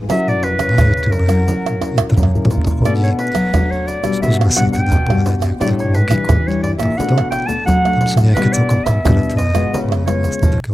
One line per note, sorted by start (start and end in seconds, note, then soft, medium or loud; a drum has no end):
0.09 0.74 F#3 medium
0.09 0.73 C#4 medium
0.09 0.73 E4 medium
0.09 0.73 A#4 medium
0.09 0.30 E5 loud
0.09 pandeiro medium
0.09 tamborim medium
0.09 shaker medium
0.09 surdo soft
0.28 0.45 D5 loud
0.28 pandeiro soft
0.28 shaker soft
0.43 1.13 B4 loud
0.43 pandeiro medium
0.59 0.74 C#3 medium
0.59 pandeiro medium
0.59 tamborim medium
0.59 shaker medium
0.59 surdo soft
0.77 1.43 C#3 medium
0.77 1.24 C#4 medium
0.77 1.24 E4 medium
0.77 pandeiro medium
0.77 tamborim medium
0.77 shaker medium
0.77 surdo loud
0.97 pandeiro soft
0.97 shaker soft
1.12 2.16 A#4 medium
1.12 pandeiro medium
1.27 1.44 F#3 medium
1.27 1.75 C#4 medium
1.27 1.75 E4 medium
1.27 1.75 A#4 medium
1.27 pandeiro medium
1.27 tamborim medium
1.27 shaker medium
1.27 surdo soft
1.47 2.13 F#3 medium
1.47 pandeiro medium
1.47 shaker medium
1.47 surdo medium
1.66 pandeiro soft
1.66 tamborim medium
1.66 shaker soft
1.80 2.13 C#4 medium
1.80 2.14 E4 medium
1.80 2.14 A#4 medium
1.80 pandeiro medium
1.80 tamborim medium
1.80 surdo soft
1.98 pandeiro medium
1.98 tamborim medium
1.98 shaker medium
1.98 surdo soft
2.12 2.81 C#3 medium
2.12 surdo loud
2.16 2.47 F#2 medium
2.16 pandeiro medium
2.16 shaker medium
2.16 surdo medium
2.23 tamborim medium
2.34 2.80 C#4 medium
2.34 2.80 E4 medium
2.34 2.80 A#4 medium
2.34 surdo medium
2.34 pandeiro soft
2.34 shaker soft
2.45 surdo medium
2.50 2.81 A#2 medium
2.50 pandeiro medium
2.50 shaker medium
2.57 surdo medium
2.67 pandeiro medium
2.67 shaker medium
2.67 surdo loud
2.80 3.50 B2 medium
2.80 surdo medium
2.85 3.48 A3 medium
2.85 3.49 D4 medium
2.85 3.49 F#4 medium
2.85 2.93 D5 medium
2.85 pandeiro medium
2.85 tamborim medium
2.85 shaker medium
2.85 surdo medium
3.03 3.11 C#5 medium
3.03 pandeiro soft
3.03 shaker soft
3.19 3.73 B4 medium
3.19 pandeiro medium
3.35 3.50 F#3 medium
3.35 pandeiro medium
3.35 tamborim medium
3.35 shaker medium
3.35 surdo soft
3.54 4.19 F#3 medium
3.54 4.00 A3 medium
3.54 4.00 D4 soft
3.54 4.00 F#4 medium
3.54 pandeiro medium
3.54 tamborim medium
3.54 shaker medium
3.54 surdo loud
3.71 3.88 C#5 medium
3.71 pandeiro soft
3.71 shaker soft
3.87 4.21 D5 medium
3.87 pandeiro medium
3.87 shaker medium
4.03 4.19 B2 medium
4.03 4.51 G3 medium
4.03 4.51 D4 medium
4.03 4.51 F#4 medium
4.03 pandeiro medium
4.03 tamborim medium
4.03 shaker medium
4.03 surdo soft
4.22 4.88 B2 medium
4.22 4.38 E5 medium
4.22 pandeiro medium
4.22 shaker medium
4.22 surdo medium
4.41 pandeiro soft
4.41 tamborim medium
4.41 shaker soft
4.56 4.89 G3 medium
4.56 4.90 D4 medium
4.56 4.90 F#4 medium
4.56 4.64 F#5 medium
4.56 pandeiro medium
4.56 tamborim medium
4.56 surdo soft
4.73 5.22 G5 medium
4.73 pandeiro medium
4.73 shaker medium
4.73 surdo soft
4.92 5.57 B2 medium
4.92 pandeiro medium
4.92 shaker medium
4.92 surdo medium
5.09 5.55 G3 medium
5.09 5.56 D4 medium
5.09 5.56 F#4 medium
5.09 pandeiro soft
5.09 tamborim medium
5.09 shaker soft
5.26 pandeiro medium
5.26 shaker medium
5.42 pandeiro medium
5.42 tamborim medium
5.42 shaker medium
5.42 surdo soft
5.60 6.26 A2 medium
5.60 5.93 G3 medium
5.60 5.93 D4 medium
5.60 5.93 E4 medium
5.60 5.69 D5 medium
5.60 pandeiro medium
5.60 tamborim medium
5.60 shaker medium
5.60 surdo medium
5.79 5.97 C#5 medium
5.79 pandeiro soft
5.79 shaker soft
5.94 6.49 B4 medium
5.94 pandeiro medium
6.10 6.26 E3 medium
6.10 6.40 G3 medium
6.10 6.40 D4 medium
6.10 6.41 E4 medium
6.10 pandeiro medium
6.10 tamborim medium
6.10 shaker medium
6.10 surdo soft
6.29 6.95 E3 medium
6.29 pandeiro medium
6.29 tamborim medium
6.29 shaker medium
6.29 surdo loud
6.47 6.93 G3 medium
6.47 6.93 D4 medium
6.47 6.93 E4 medium
6.47 6.62 C#5 medium
6.47 pandeiro soft
6.47 shaker soft
6.63 6.71 D5 medium
6.63 pandeiro medium
6.78 6.94 A#2 medium
6.78 6.99 E5 medium
6.78 pandeiro medium
6.78 tamborim medium
6.78 shaker medium
6.78 surdo soft
6.97 7.64 B2 medium
6.97 7.45 A3 medium
6.97 7.45 D4 medium
6.97 7.45 F#4 medium
6.97 7.30 F#5 medium
6.97 pandeiro medium
6.97 shaker medium
6.97 surdo medium
7.18 pandeiro soft
7.18 tamborim medium
7.18 shaker soft
7.31 7.48 G5 loud
7.31 pandeiro medium
7.31 tamborim medium
7.31 shaker medium
7.47 7.78 A3 medium
7.47 7.78 D4 medium
7.47 7.78 F#4 medium
7.47 7.65 A5 medium
7.47 pandeiro medium
7.47 shaker medium
7.47 surdo soft
7.66 8.33 F#3 medium
7.66 8.15 F#5 loud
7.66 pandeiro medium
7.66 shaker medium
7.66 surdo medium
7.85 8.31 A3 medium
7.85 8.31 D4 medium
7.85 8.31 F#4 medium
7.85 pandeiro soft
7.85 tamborim medium
7.85 shaker soft
8.01 pandeiro medium
8.17 pandeiro medium
8.17 tamborim medium
8.17 shaker medium
8.17 surdo soft
8.34 9.02 B2 medium
8.34 8.80 G3 medium
8.34 8.81 D4 medium
8.34 8.81 E4 medium
8.34 8.54 B4 loud
8.34 pandeiro medium
8.34 tamborim medium
8.34 shaker medium
8.34 surdo medium
8.53 8.86 D5 medium
8.53 pandeiro soft
8.53 shaker soft
8.70 pandeiro medium
8.70 shaker medium
8.84 9.01 B2 medium
8.84 9.36 E5 medium
8.84 pandeiro medium
8.84 tamborim medium
8.84 shaker medium
8.84 surdo soft
9.05 9.70 B2 medium
9.05 9.37 G3 medium
9.05 9.37 D4 medium
9.05 9.38 E4 medium
9.05 pandeiro medium
9.05 tamborim medium
9.05 shaker medium
9.05 surdo loud
9.23 pandeiro soft
9.23 shaker soft
9.37 9.77 D#5 medium
9.37 pandeiro medium
9.37 shaker medium
9.54 9.70 B2 medium
9.54 10.02 G#3 medium
9.54 10.02 B3 medium
9.54 10.02 F4 medium
9.54 pandeiro medium
9.54 tamborim medium
9.54 shaker medium
9.54 surdo soft
9.73 10.39 C#3 medium
9.73 pandeiro medium
9.73 shaker medium
9.73 surdo medium
9.92 pandeiro soft
9.92 tamborim medium
9.92 shaker soft
10.05 10.54 G#3 medium
10.05 10.54 B3 medium
10.05 10.54 F4 medium
10.05 10.60 C#5 medium
10.05 pandeiro medium
10.05 tamborim medium
10.05 shaker medium
10.24 pandeiro medium
10.24 shaker medium
10.24 surdo soft
10.42 10.60 G#2 medium
10.42 10.60 F3 medium
10.42 pandeiro medium
10.42 shaker medium
10.42 surdo loud